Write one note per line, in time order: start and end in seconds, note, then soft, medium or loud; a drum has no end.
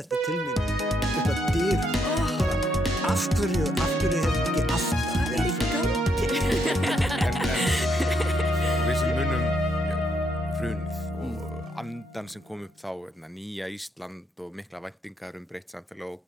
0.11 0.58 B4 loud
0.56 0.65 G#1 loud
0.56 6.02 D#3 medium
0.56 0.65 G#3 medium
0.56 2.38 B3 medium
0.56 0.74 D#4 medium
0.56 0.74 G#4 medium
0.56 2.38 G#4 medium
0.56 0.74 B4 medium
0.56 1.03 D#5 loud
0.56 kick loud
0.56 closed hi-hat medium
0.68 0.77 G#1 loud
0.68 0.77 D#4 medium
0.68 closed hi-hat medium
0.79 0.88 G#3 medium
0.79 1.49 D#4 medium
0.79 1.49 G#4 medium
0.79 1.49 B4 medium
0.79 closed hi-hat medium
0.91 1.00 G#1 medium
0.91 closed hi-hat medium
1.02 1.11 G#1 loud
1.02 1.11 G#3 medium
1.02 1.23 G#5 loud
1.02 snare loud
1.02 closed hi-hat medium
1.14 1.22 B3 medium
1.14 closed hi-hat medium
1.24 1.34 G#2 loud
1.24 1.34 G#3 medium
1.24 1.84 F#5 loud
1.24 kick loud
1.24 closed hi-hat medium
1.36 1.45 D#4 medium
1.36 closed hi-hat soft
1.48 1.57 G#1 loud
1.48 1.57 G#3 medium
1.48 kick loud
1.48 closed hi-hat medium
1.59 1.68 D#4 medium
1.59 closed hi-hat medium
1.71 1.80 G#1 loud
1.71 1.80 G#3 medium
1.71 closed hi-hat medium
1.82 1.91 G#3 medium
1.82 1.93 F5 medium
1.82 closed hi-hat medium
1.93 2.03 F#1 medium
1.93 2.29 D#4 medium
1.93 2.29 G#4 medium
1.93 2.29 B4 medium
1.93 2.36 D#5 loud
1.93 snare loud
1.93 closed hi-hat medium
2.05 2.14 B3 medium
2.05 closed hi-hat soft
2.17 2.26 G#1 medium
2.17 2.26 D#5 medium
2.17 closed hi-hat medium
2.28 2.37 B3 medium
2.28 closed hi-hat medium
2.39 2.49 F#1 loud
2.39 2.49 F#3 medium
2.39 4.21 C#4 medium
2.39 2.57 D#4 medium
2.39 4.21 F#4 medium
2.39 2.57 F#4 medium
2.39 2.84 C#5 loud
2.39 2.57 C#5 medium
2.39 kick loud
2.39 closed hi-hat medium
2.51 2.60 F#1 medium
2.51 2.60 D#4 medium
2.51 closed hi-hat medium
2.63 2.71 F#3 medium
2.63 3.32 D#4 medium
2.63 3.32 F#4 medium
2.63 3.32 C#5 medium
2.63 closed hi-hat medium
2.74 2.83 F#1 loud
2.74 closed hi-hat medium
2.85 2.95 F#1 loud
2.85 2.94 F#3 medium
2.85 3.28 C#5 medium
2.85 snare loud
2.85 closed hi-hat medium
2.97 3.06 C#4 medium
2.97 closed hi-hat medium
3.08 3.17 F#2 loud
3.08 3.17 F#3 medium
3.08 closed hi-hat medium
3.20 3.29 D#4 medium
3.20 closed hi-hat medium
3.31 3.40 F#1 loud
3.31 3.40 F#3 medium
3.31 kick loud
3.31 closed hi-hat medium
3.43 3.51 D#4 medium
3.43 closed hi-hat medium
3.54 3.63 F#1 loud
3.54 3.63 F#3 medium
3.54 closed hi-hat medium
3.66 3.74 F#3 medium
3.66 closed hi-hat medium
3.77 3.86 F1 loud
3.77 4.12 D#4 medium
3.77 4.12 F#4 medium
3.77 4.20 C#5 loud
3.77 4.12 C#5 medium
3.77 snare loud
3.77 closed hi-hat medium
3.88 3.97 C#4 medium
3.88 closed hi-hat soft
4.00 4.09 F#1 loud
4.00 4.09 D#5 medium
4.00 closed hi-hat medium
4.11 4.20 C#4 medium
4.11 closed hi-hat medium
4.23 4.32 A#1 loud
4.23 4.32 F3 medium
4.23 7.63 A#3 medium
4.23 4.41 D#4 medium
4.23 6.04 F4 medium
4.23 4.41 F4 medium
4.23 4.41 A#4 medium
4.23 4.70 D#5 loud
4.23 kick loud
4.23 closed hi-hat medium
4.34 4.43 A#1 medium
4.34 4.43 D#4 medium
4.34 closed hi-hat medium
4.46 4.55 F3 medium
4.46 5.16 D#4 medium
4.46 5.16 F4 medium
4.46 5.16 A#4 medium
4.46 closed hi-hat medium
4.57 4.66 A#1 loud
4.57 closed hi-hat medium
4.69 4.78 A#1 loud
4.69 4.78 F3 medium
4.69 4.79 A#5 loud
4.69 snare loud
4.69 closed hi-hat medium
4.80 4.89 A#3 medium
4.80 closed hi-hat medium
4.91 5.01 A#2 loud
4.91 5.00 F3 medium
4.91 5.34 G#5 loud
4.91 kick medium
4.91 closed hi-hat medium
5.03 5.12 D#4 medium
5.03 closed hi-hat medium
5.15 5.24 A#1 loud
5.15 5.23 F3 medium
5.15 kick medium
5.15 closed hi-hat medium
5.26 5.35 D#4 medium
5.26 closed hi-hat medium
5.37 5.46 A#1 loud
5.37 5.46 F3 medium
5.37 5.47 F#5 loud
5.37 closed hi-hat medium
5.49 5.58 F3 medium
5.49 closed hi-hat medium
5.60 5.69 G#1 medium
5.60 5.95 D#4 medium
5.60 5.95 F4 medium
5.60 5.95 A#4 medium
5.60 5.84 F5 loud
5.60 snare loud
5.60 closed hi-hat medium
5.72 5.81 A#3 medium
5.72 closed hi-hat soft
5.83 5.92 A#1 medium
5.83 7.39 A#4 loud
5.83 5.92 D#5 medium
5.83 closed hi-hat medium
5.95 6.04 A#3 medium
5.95 closed hi-hat medium
6.06 6.15 F#1 loud
6.06 7.65 C#3 medium
6.06 6.15 F#3 medium
6.06 6.24 C#4 medium
6.06 7.65 F#4 medium
6.06 6.24 F#4 medium
6.06 6.24 A#4 medium
6.06 kick loud
6.06 closed hi-hat medium
6.18 6.27 F#1 loud
6.18 6.26 C#4 medium
6.18 closed hi-hat medium
6.29 6.38 F#3 medium
6.29 6.99 C#4 medium
6.29 6.99 F#4 medium
6.29 6.99 A#4 medium
6.29 closed hi-hat medium
6.41 6.50 F#1 medium
6.41 closed hi-hat medium
6.52 6.61 F#1 loud
6.52 6.61 F#3 medium
6.52 snare loud
6.52 closed hi-hat medium
6.64 6.72 A#3 medium
6.64 closed hi-hat medium
6.75 6.84 F#2 loud
6.75 6.84 F#3 medium
6.75 closed hi-hat medium
6.86 6.95 C#4 medium
6.86 closed hi-hat soft
6.98 7.07 F#1 loud
6.98 7.07 F#3 medium
6.98 kick loud
6.98 closed hi-hat medium
7.09 7.18 C#4 medium
7.09 closed hi-hat medium
7.21 7.30 F#1 loud
7.21 7.29 F#3 medium
7.21 7.42 G#5 medium
7.21 kick medium
7.21 closed hi-hat medium
7.32 7.41 F#3 medium
7.32 closed hi-hat medium
7.44 7.53 F1 medium
7.44 7.67 C#4 medium
7.44 7.65 F#4 medium
7.44 7.67 A#4 medium
7.44 7.65 F#5 medium
7.44 snare loud
7.44 closed hi-hat medium
7.55 7.64 A#3 medium
7.55 closed hi-hat soft
7.60 11.55 F#3 medium
7.65 11.62 D#2 loud
7.65 11.62 D#3 medium
7.65 11.62 F#3 medium
7.65 11.61 D#4 medium
7.65 11.60 F4 medium
7.65 11.62 F#4 medium
7.65 11.62 D#5 loud
7.65 11.62 F5 medium
7.65 kick loud
7.65 crash medium
7.69 11.67 F4 medium
7.69 11.64 D#5 medium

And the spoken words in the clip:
þetta til mín upp að dyrum. Oh. bara af hverju, af hverju hefur þetta ekki alltaf það er í svona? gangi? En, en við sem munum já, hrunið og mm. andan sem kom upp þá hérna, nýja Ísland og mikla vendingar um breytt samfélag og